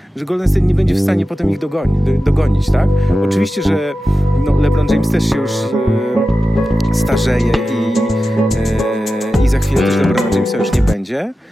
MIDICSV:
0, 0, Header, 1, 5, 480
1, 0, Start_track
1, 0, Key_signature, 1, "major"
1, 0, Tempo, 555556
1, 391, Time_signature, 4, 2, 24, 8
1, 9447, End_track
2, 0, Start_track
2, 0, Title_t, "Synth texture"
2, 0, Program_c, 0, 99
2, 388, Note_on_c, 0, 83, 74
2, 389, Note_on_c, 0, 71, 73
2, 8073, Note_on_c, 0, 57, 77
2, 8075, Note_on_c, 0, 93, 78
2, 8080, Note_off_c, 0, 71, 0
2, 8080, Note_off_c, 0, 83, 0
2, 9447, Note_off_c, 0, 57, 0
2, 9447, Note_off_c, 0, 93, 0
2, 9447, End_track
3, 0, Start_track
3, 0, Title_t, "Nylon-string guitar"
3, 0, Program_c, 1, 24
3, 4222, Note_on_c, 1, 57, 88
3, 4230, Note_on_c, 1, 68, 78
3, 4234, Note_on_c, 1, 71, 82
3, 4239, Note_on_c, 1, 73, 97
3, 4293, Note_off_c, 1, 57, 0
3, 4297, Note_off_c, 1, 68, 0
3, 4299, Note_off_c, 1, 71, 0
3, 4302, Note_off_c, 1, 73, 0
3, 4584, Note_on_c, 1, 57, 69
3, 4590, Note_on_c, 1, 68, 62
3, 4595, Note_on_c, 1, 71, 59
3, 4601, Note_on_c, 1, 73, 72
3, 4918, Note_off_c, 1, 57, 0
3, 4921, Note_off_c, 1, 68, 0
3, 4924, Note_off_c, 1, 71, 0
3, 4927, Note_off_c, 1, 73, 0
3, 4941, Note_on_c, 1, 57, 70
3, 4947, Note_on_c, 1, 68, 60
3, 4953, Note_on_c, 1, 71, 63
3, 4958, Note_on_c, 1, 73, 76
3, 5279, Note_off_c, 1, 57, 0
3, 5282, Note_off_c, 1, 68, 0
3, 5285, Note_off_c, 1, 71, 0
3, 5288, Note_off_c, 1, 73, 0
3, 5308, Note_on_c, 1, 57, 79
3, 5313, Note_on_c, 1, 68, 72
3, 5319, Note_on_c, 1, 71, 74
3, 5325, Note_on_c, 1, 73, 88
3, 5375, Note_off_c, 1, 57, 0
3, 5378, Note_off_c, 1, 68, 0
3, 5381, Note_off_c, 1, 71, 0
3, 5384, Note_off_c, 1, 73, 0
3, 5662, Note_on_c, 1, 57, 71
3, 5669, Note_on_c, 1, 68, 67
3, 5673, Note_on_c, 1, 71, 67
3, 5679, Note_on_c, 1, 73, 80
3, 5774, Note_off_c, 1, 57, 0
3, 5777, Note_off_c, 1, 68, 0
3, 5779, Note_off_c, 1, 71, 0
3, 5782, Note_off_c, 1, 73, 0
3, 6144, Note_on_c, 1, 57, 90
3, 6148, Note_on_c, 1, 68, 80
3, 6155, Note_on_c, 1, 71, 78
3, 6163, Note_on_c, 1, 73, 96
3, 6214, Note_off_c, 1, 57, 0
3, 6216, Note_off_c, 1, 68, 0
3, 6221, Note_off_c, 1, 71, 0
3, 6222, Note_off_c, 1, 73, 0
3, 6504, Note_on_c, 1, 57, 67
3, 6510, Note_on_c, 1, 68, 64
3, 6516, Note_on_c, 1, 71, 61
3, 6522, Note_on_c, 1, 73, 73
3, 6838, Note_off_c, 1, 57, 0
3, 6841, Note_off_c, 1, 68, 0
3, 6845, Note_off_c, 1, 71, 0
3, 6847, Note_off_c, 1, 73, 0
3, 6864, Note_on_c, 1, 57, 69
3, 6870, Note_on_c, 1, 68, 67
3, 6875, Note_on_c, 1, 71, 65
3, 6881, Note_on_c, 1, 73, 81
3, 7200, Note_off_c, 1, 57, 0
3, 7204, Note_off_c, 1, 68, 0
3, 7206, Note_off_c, 1, 71, 0
3, 7209, Note_off_c, 1, 73, 0
3, 7225, Note_on_c, 1, 57, 77
3, 7229, Note_on_c, 1, 68, 70
3, 7236, Note_on_c, 1, 71, 71
3, 7242, Note_on_c, 1, 73, 83
3, 7294, Note_off_c, 1, 57, 0
3, 7296, Note_off_c, 1, 68, 0
3, 7299, Note_off_c, 1, 71, 0
3, 7303, Note_off_c, 1, 73, 0
3, 7582, Note_on_c, 1, 57, 68
3, 7587, Note_on_c, 1, 68, 71
3, 7592, Note_on_c, 1, 71, 67
3, 7599, Note_on_c, 1, 73, 81
3, 7693, Note_off_c, 1, 57, 0
3, 7696, Note_off_c, 1, 68, 0
3, 7699, Note_off_c, 1, 71, 0
3, 7702, Note_off_c, 1, 73, 0
3, 8063, Note_on_c, 1, 55, 91
3, 8069, Note_on_c, 1, 66, 84
3, 8073, Note_on_c, 1, 69, 84
3, 8080, Note_on_c, 1, 71, 100
3, 8134, Note_off_c, 1, 55, 0
3, 8137, Note_off_c, 1, 66, 0
3, 8139, Note_off_c, 1, 69, 0
3, 8142, Note_off_c, 1, 71, 0
3, 8427, Note_on_c, 1, 55, 70
3, 8432, Note_on_c, 1, 66, 62
3, 8436, Note_on_c, 1, 69, 60
3, 8443, Note_on_c, 1, 71, 74
3, 8760, Note_off_c, 1, 55, 0
3, 8762, Note_off_c, 1, 66, 0
3, 8764, Note_off_c, 1, 69, 0
3, 8768, Note_off_c, 1, 71, 0
3, 8781, Note_on_c, 1, 55, 69
3, 8786, Note_on_c, 1, 66, 63
3, 8791, Note_on_c, 1, 69, 62
3, 8796, Note_on_c, 1, 71, 79
3, 9119, Note_off_c, 1, 55, 0
3, 9121, Note_off_c, 1, 66, 0
3, 9124, Note_off_c, 1, 69, 0
3, 9126, Note_off_c, 1, 71, 0
3, 9146, Note_on_c, 1, 55, 76
3, 9152, Note_on_c, 1, 66, 73
3, 9158, Note_on_c, 1, 69, 74
3, 9162, Note_on_c, 1, 71, 87
3, 9214, Note_off_c, 1, 55, 0
3, 9217, Note_off_c, 1, 66, 0
3, 9220, Note_off_c, 1, 69, 0
3, 9222, Note_off_c, 1, 71, 0
3, 9447, End_track
4, 0, Start_track
4, 0, Title_t, "Fingered electric bass"
4, 0, Program_c, 2, 33
4, 395, Note_on_c, 2, 31, 86
4, 756, Note_on_c, 2, 43, 70
4, 769, Note_off_c, 2, 31, 0
4, 1046, Note_off_c, 2, 43, 0
4, 1238, Note_on_c, 2, 43, 74
4, 1312, Note_off_c, 2, 43, 0
4, 1595, Note_on_c, 2, 31, 73
4, 1886, Note_off_c, 2, 31, 0
4, 1954, Note_on_c, 2, 31, 86
4, 2245, Note_off_c, 2, 31, 0
4, 2313, Note_on_c, 2, 31, 87
4, 2674, Note_on_c, 2, 43, 73
4, 2687, Note_off_c, 2, 31, 0
4, 2965, Note_off_c, 2, 43, 0
4, 3154, Note_on_c, 2, 43, 81
4, 3230, Note_off_c, 2, 43, 0
4, 3513, Note_on_c, 2, 31, 76
4, 3805, Note_off_c, 2, 31, 0
4, 3873, Note_on_c, 2, 31, 88
4, 4164, Note_off_c, 2, 31, 0
4, 4230, Note_on_c, 2, 33, 90
4, 4594, Note_off_c, 2, 33, 0
4, 4594, Note_on_c, 2, 45, 81
4, 4885, Note_off_c, 2, 45, 0
4, 5073, Note_on_c, 2, 45, 83
4, 5149, Note_off_c, 2, 45, 0
4, 5430, Note_on_c, 2, 33, 81
4, 5724, Note_off_c, 2, 33, 0
4, 5793, Note_on_c, 2, 33, 97
4, 6085, Note_off_c, 2, 33, 0
4, 6151, Note_on_c, 2, 33, 91
4, 6514, Note_off_c, 2, 33, 0
4, 6514, Note_on_c, 2, 45, 83
4, 6805, Note_off_c, 2, 45, 0
4, 6994, Note_on_c, 2, 45, 84
4, 7351, Note_on_c, 2, 28, 87
4, 7364, Note_off_c, 2, 45, 0
4, 7591, Note_off_c, 2, 28, 0
4, 8070, Note_on_c, 2, 31, 90
4, 8435, Note_on_c, 2, 43, 83
4, 8448, Note_off_c, 2, 31, 0
4, 8725, Note_off_c, 2, 43, 0
4, 8916, Note_on_c, 2, 43, 80
4, 8991, Note_off_c, 2, 43, 0
4, 9271, Note_on_c, 2, 31, 80
4, 9447, Note_off_c, 2, 31, 0
4, 9447, End_track
5, 0, Start_track
5, 0, Title_t, "Drums"
5, 395, Note_on_c, 9, 69, 30
5, 481, Note_off_c, 9, 69, 0
5, 633, Note_on_c, 9, 69, 69
5, 720, Note_off_c, 9, 69, 0
5, 756, Note_on_c, 9, 69, 38
5, 842, Note_off_c, 9, 69, 0
5, 874, Note_on_c, 9, 69, 27
5, 961, Note_off_c, 9, 69, 0
5, 1113, Note_on_c, 9, 69, 63
5, 1200, Note_off_c, 9, 69, 0
5, 1236, Note_on_c, 9, 69, 35
5, 1323, Note_off_c, 9, 69, 0
5, 1353, Note_on_c, 9, 69, 29
5, 1440, Note_off_c, 9, 69, 0
5, 1592, Note_on_c, 9, 69, 64
5, 1678, Note_off_c, 9, 69, 0
5, 1714, Note_on_c, 9, 69, 37
5, 1800, Note_off_c, 9, 69, 0
5, 1833, Note_on_c, 9, 69, 28
5, 1919, Note_off_c, 9, 69, 0
5, 2073, Note_on_c, 9, 69, 69
5, 2159, Note_off_c, 9, 69, 0
5, 2194, Note_on_c, 9, 69, 36
5, 2281, Note_off_c, 9, 69, 0
5, 2314, Note_on_c, 9, 69, 32
5, 2400, Note_off_c, 9, 69, 0
5, 2553, Note_on_c, 9, 69, 72
5, 2640, Note_off_c, 9, 69, 0
5, 2676, Note_on_c, 9, 69, 39
5, 2762, Note_off_c, 9, 69, 0
5, 2795, Note_on_c, 9, 69, 31
5, 2881, Note_off_c, 9, 69, 0
5, 3034, Note_on_c, 9, 69, 69
5, 3120, Note_off_c, 9, 69, 0
5, 3156, Note_on_c, 9, 69, 39
5, 3243, Note_off_c, 9, 69, 0
5, 3273, Note_on_c, 9, 69, 29
5, 3359, Note_off_c, 9, 69, 0
5, 3512, Note_on_c, 9, 69, 68
5, 3598, Note_off_c, 9, 69, 0
5, 3634, Note_on_c, 9, 69, 39
5, 3720, Note_off_c, 9, 69, 0
5, 3751, Note_on_c, 9, 69, 29
5, 3838, Note_off_c, 9, 69, 0
5, 3991, Note_on_c, 9, 69, 74
5, 4077, Note_off_c, 9, 69, 0
5, 4113, Note_on_c, 9, 69, 41
5, 4199, Note_off_c, 9, 69, 0
5, 4231, Note_on_c, 9, 69, 31
5, 4317, Note_off_c, 9, 69, 0
5, 4471, Note_on_c, 9, 69, 73
5, 4558, Note_off_c, 9, 69, 0
5, 4592, Note_on_c, 9, 69, 42
5, 4679, Note_off_c, 9, 69, 0
5, 4711, Note_on_c, 9, 69, 32
5, 4797, Note_off_c, 9, 69, 0
5, 4951, Note_on_c, 9, 69, 67
5, 5037, Note_off_c, 9, 69, 0
5, 5073, Note_on_c, 9, 69, 38
5, 5160, Note_off_c, 9, 69, 0
5, 5191, Note_on_c, 9, 69, 31
5, 5277, Note_off_c, 9, 69, 0
5, 5432, Note_on_c, 9, 69, 71
5, 5519, Note_off_c, 9, 69, 0
5, 5553, Note_on_c, 9, 69, 39
5, 5639, Note_off_c, 9, 69, 0
5, 5672, Note_on_c, 9, 69, 29
5, 5758, Note_off_c, 9, 69, 0
5, 5911, Note_on_c, 9, 69, 71
5, 5998, Note_off_c, 9, 69, 0
5, 6032, Note_on_c, 9, 69, 42
5, 6119, Note_off_c, 9, 69, 0
5, 6151, Note_on_c, 9, 69, 29
5, 6237, Note_off_c, 9, 69, 0
5, 6392, Note_on_c, 9, 69, 72
5, 6478, Note_off_c, 9, 69, 0
5, 6514, Note_on_c, 9, 69, 42
5, 6600, Note_off_c, 9, 69, 0
5, 6631, Note_on_c, 9, 69, 32
5, 6718, Note_off_c, 9, 69, 0
5, 6872, Note_on_c, 9, 69, 75
5, 6959, Note_off_c, 9, 69, 0
5, 6994, Note_on_c, 9, 69, 38
5, 7080, Note_off_c, 9, 69, 0
5, 7113, Note_on_c, 9, 69, 31
5, 7199, Note_off_c, 9, 69, 0
5, 7353, Note_on_c, 9, 69, 72
5, 7439, Note_off_c, 9, 69, 0
5, 7477, Note_on_c, 9, 69, 41
5, 7563, Note_off_c, 9, 69, 0
5, 7595, Note_on_c, 9, 69, 32
5, 7681, Note_off_c, 9, 69, 0
5, 7834, Note_on_c, 9, 69, 80
5, 7920, Note_off_c, 9, 69, 0
5, 7957, Note_on_c, 9, 69, 39
5, 8043, Note_off_c, 9, 69, 0
5, 8070, Note_on_c, 9, 36, 107
5, 8074, Note_on_c, 9, 69, 33
5, 8156, Note_off_c, 9, 36, 0
5, 8160, Note_off_c, 9, 69, 0
5, 8313, Note_on_c, 9, 69, 69
5, 8400, Note_off_c, 9, 69, 0
5, 8435, Note_on_c, 9, 69, 39
5, 8522, Note_off_c, 9, 69, 0
5, 8554, Note_on_c, 9, 69, 30
5, 8641, Note_off_c, 9, 69, 0
5, 8675, Note_on_c, 9, 64, 73
5, 8761, Note_off_c, 9, 64, 0
5, 8792, Note_on_c, 9, 37, 73
5, 8793, Note_on_c, 9, 69, 69
5, 8879, Note_off_c, 9, 37, 0
5, 8879, Note_off_c, 9, 69, 0
5, 8917, Note_on_c, 9, 69, 39
5, 9003, Note_off_c, 9, 69, 0
5, 9035, Note_on_c, 9, 69, 32
5, 9121, Note_off_c, 9, 69, 0
5, 9270, Note_on_c, 9, 36, 97
5, 9274, Note_on_c, 9, 69, 69
5, 9357, Note_off_c, 9, 36, 0
5, 9361, Note_off_c, 9, 69, 0
5, 9396, Note_on_c, 9, 64, 56
5, 9397, Note_on_c, 9, 69, 40
5, 9447, Note_off_c, 9, 64, 0
5, 9447, Note_off_c, 9, 69, 0
5, 9447, End_track
0, 0, End_of_file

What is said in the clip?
że Golden State nie będzie w stanie potem ich dogoni, dogonić, tak? Oczywiście, że no, LeBron James też się już... E, starzeje i, yy, i za chwilę też LeBrona Jamesa już nie będzie.